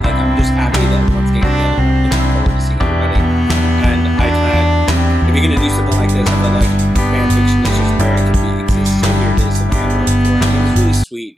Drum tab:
HH |----------------|----------------|x-xxxxxxx-xxx-xx|x-xxx-xxxxxxx-xx|
CP |----x-------x---|----x-------x---|----x-------x---|----x-------x---|
SD |----o-------o---|----o-------o---|----o-o-----o---|----o-------o---|
BD |o-o---o-o-----o-|o-o---o-o-------|o-----o-o-------|o-o---o-o-------|